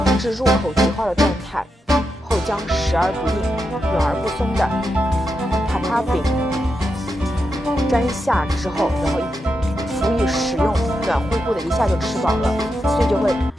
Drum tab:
CC |----------------|x---------------|----------------|----------------|
HH |----------------|--xxxxxxxxxxxxxx|xxx-xxxxxxxxxxxx|x-xxxxxxxxxxxxxx|
SD |o--o-o--o----o--|r-r--r-r-r--r-r-|r-r--r-r-r--r-r-|r-r--r-r-r--r-r-|
BD |o--o-o--o----o--|o--oo--oo--oo--o|o--oo--oo--oo--o|o--oo--oo--oo--o|

CC |----------------|----------------|
HH |xxx-xxxxxxxxxxxx|x-xxxxxxxxxxxxxx|
SD |r-r--r-r-r--r-r-|r-r--r-r-r--r-r-|
BD |o--oo--oo--oo--o|o--oo--oo--oo--o|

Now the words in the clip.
至入口即化的状态，后将食而不硬、软而不松的帕塔饼。粘下之后，然后一辅以食用，暖乎乎的，一下就吃饱了。所以就会，